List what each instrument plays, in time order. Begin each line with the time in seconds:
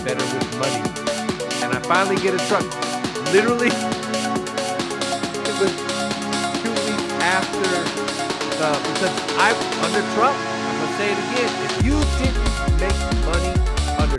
Already playing: supersaw synth A3 D4 F#4 D5 F#5, riser
0.09 synth arpeggio sound A4, closed hi-hat
0.19 synth arpeggio sound D5, snare, open hi-hat
0.30 synth arpeggio sound F#5, closed hi-hat
0.41 synth arpeggio sound F#4, kick, snare, closed hi-hat
0.52 synth arpeggio sound A4, closed hi-hat
0.63 synth arpeggio sound D5, open hi-hat
0.74 synth arpeggio sound F#5, closed hi-hat
0.85 synth arpeggio sound F#4, kick, closed hi-hat
0.96 synth arpeggio sound A4, closed hi-hat
1.07 synth arpeggio sound D5, snare, open hi-hat
1.18 synth arpeggio sound F#5, closed hi-hat
1.29 supersaw synth B3 D4 F#5, synth arpeggio sound F#4, kick, snare, closed hi-hat
1.40 synth arpeggio sound B4, closed hi-hat
1.51 synth arpeggio sound D5, open hi-hat
1.62 synth arpeggio sound F#5, closed hi-hat
1.73 synth arpeggio sound F#4, kick, closed hi-hat
1.84 synth arpeggio sound B4, closed hi-hat
1.95 synth arpeggio sound D5, snare, open hi-hat
2.06 synth arpeggio sound F#5, closed hi-hat
2.17 synth arpeggio sound F#4, kick, snare, closed hi-hat
2.27 synth arpeggio sound B4, closed hi-hat
2.38 synth arpeggio sound D5, open hi-hat
2.49 synth arpeggio sound F#5, snare, closed hi-hat
2.60 synth arpeggio sound F#4, kick, closed hi-hat
2.71 synth arpeggio sound B4, closed hi-hat
2.82 synth arpeggio sound D5, snare, open hi-hat
2.93 synth arpeggio sound F#5, closed hi-hat
3.04 supersaw synth A3 C#4 C#5, synth arpeggio sound F#4, kick, snare, closed hi-hat
3.15 synth arpeggio sound A4, closed hi-hat
3.26 synth arpeggio sound C#5, open hi-hat
3.37 synth arpeggio sound F#5, snare, closed hi-hat
3.48 synth arpeggio sound F#4, kick, closed hi-hat
3.59 synth arpeggio sound A4, closed hi-hat
3.70 synth arpeggio sound C#5, snare, open hi-hat
3.81 synth arpeggio sound F#5, closed hi-hat
3.92 synth arpeggio sound F#4, kick, snare, closed hi-hat
4.03 synth arpeggio sound A4, closed hi-hat
4.14 synth arpeggio sound C#5, open hi-hat
4.25 synth arpeggio sound F#5, closed hi-hat
4.36 synth arpeggio sound F#4, kick, closed hi-hat
4.47 synth arpeggio sound A4, closed hi-hat
4.58 synth arpeggio sound C#5, snare, open hi-hat
4.68 synth arpeggio sound F#5, closed hi-hat
4.79 supersaw synth G#3 F4 C#5 F5, synth arpeggio sound F4, kick, snare, closed hi-hat, tambourine
4.90 synth arpeggio sound G#4, closed hi-hat
5.01 synth arpeggio sound C#5, snare, open hi-hat, tambourine
5.12 synth arpeggio sound F5, closed hi-hat, tambourine
5.23 synth arpeggio sound F4, kick, snare, closed hi-hat, tambourine
5.34 synth arpeggio sound G#4, closed hi-hat
5.45 synth arpeggio sound C#5, snare, open hi-hat, tambourine
5.56 synth arpeggio sound F5, closed hi-hat, tambourine
5.67 synth arpeggio sound F4, kick, snare, closed hi-hat
5.78 synth arpeggio sound G#4, closed hi-hat
5.89 synth arpeggio sound C#5, snare, open hi-hat, tambourine
6.00 synth arpeggio sound F5, closed hi-hat, tambourine
6.11 synth arpeggio sound F4, kick, snare, closed hi-hat
6.22 synth arpeggio sound G#4, closed hi-hat
6.33 synth arpeggio sound C#5, snare, open hi-hat, tambourine
6.44 synth arpeggio sound F5, closed hi-hat, tambourine
6.55 synth arpeggio sound F4, kick, snare, closed hi-hat
6.66 synth arpeggio sound G#4, closed hi-hat
6.76 synth arpeggio sound C#5, snare, open hi-hat, tambourine
6.87 synth arpeggio sound F5, closed hi-hat, tambourine
6.98 synth arpeggio sound F4, kick, snare, closed hi-hat
7.09 synth arpeggio sound G#4, closed hi-hat
7.20 synth arpeggio sound C#5, snare, open hi-hat, tambourine
7.31 synth arpeggio sound F5, closed hi-hat, tambourine
7.42 synth arpeggio sound F4, kick, snare, closed hi-hat
7.53 synth arpeggio sound G#4, closed hi-hat
7.64 synth arpeggio sound C#5, snare, open hi-hat, tambourine
7.75 synth arpeggio sound F5, closed hi-hat, tambourine
7.86 synth arpeggio sound F4, kick, snare, closed hi-hat
7.97 synth arpeggio sound G#4, closed hi-hat
8.08 synth arpeggio sound C#5, snare, open hi-hat, tambourine
8.19 synth arpeggio sound F5, closed hi-hat, tambourine
8.30 supersaw synth A3 F#4 F#5, synth arpeggio sound F#4, kick, snare, closed hi-hat, tambourine
8.41 synth arpeggio sound A4, snare, closed hi-hat
8.52 synth arpeggio sound C#5, snare, open hi-hat, tambourine
8.63 synth arpeggio sound F#5, snare, closed hi-hat, tambourine
8.74 synth arpeggio sound F#4, kick, snare, closed hi-hat, tambourine
8.85 synth arpeggio sound A4, snare, closed hi-hat
8.95 synth arpeggio sound C#5, snare, open hi-hat, tambourine
9.06 synth arpeggio sound F#5, snare, closed hi-hat, tambourine
9.17 synth arpeggio sound F#4, kick, snare, closed hi-hat, tambourine
9.28 synth arpeggio sound A4, snare, closed hi-hat
9.39 synth arpeggio sound C#5, snare, open hi-hat, tambourine
9.50 synth arpeggio sound F#5, snare, closed hi-hat, tambourine
9.61 synth arpeggio sound F#4, kick, snare, closed hi-hat
9.72 synth arpeggio sound A4, snare, closed hi-hat
9.83 synth arpeggio sound C#5, snare, open hi-hat, tambourine
9.94 synth arpeggio sound F#5, snare, closed hi-hat, tambourine
10.05 supersaw synth G#5
11.36 snare
11.47 snare
11.69 snare
11.80 supersaw synth G#3 C#4 F4 C#5 F5, synth arpeggio sound F4, kick, closed hi-hat, crash, tambourine, sub drop
11.91 synth arpeggio sound G#4, closed hi-hat, tambourine
12.02 analog synth bass C#2, synth arpeggio sound C#5, open hi-hat, tambourine
12.13 synth arpeggio sound F5, closed hi-hat, tambourine
12.24 synth arpeggio sound F4, kick, snare, closed hi-hat, tambourine
12.35 synth arpeggio sound G#4, closed hi-hat, tambourine
12.46 analog synth bass G#1, synth arpeggio sound C#5, snare, open hi-hat, tambourine
12.57 synth arpeggio sound F5, closed hi-hat, tambourine
12.68 synth arpeggio sound F4, kick, closed hi-hat, tambourine
12.79 synth arpeggio sound G#4, closed hi-hat, tambourine
12.90 analog synth bass C#2, synth arpeggio sound C#5, open hi-hat, tambourine
13.01 synth arpeggio sound F5, closed hi-hat, tambourine
13.11 synth arpeggio sound F4, kick, snare, closed hi-hat
13.22 synth arpeggio sound G#4, closed hi-hat, tambourine
13.33 analog synth bass C#2, synth arpeggio sound C#5, open hi-hat, tambourine
13.44 synth arpeggio sound F5, closed hi-hat, tambourine
13.55 supersaw synth A3 D4 F#4 D5 F#5, synth arpeggio sound F#4, kick, closed hi-hat, tambourine
13.66 synth arpeggio sound A4, closed hi-hat, tambourine
13.77 analog synth bass D2, synth arpeggio sound D5, open hi-hat, tambourine
13.88 synth arpeggio sound F#5, closed hi-hat, tambourine
13.99 synth arpeggio sound F#4, kick, snare, closed hi-hat
14.10 synth arpeggio sound A4, closed hi-hat, tambourine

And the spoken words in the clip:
better with money and I finally get a truck. Literally, it was two weeks after uh, because I under Trump, I'm gonna say it again. If you didn't make money under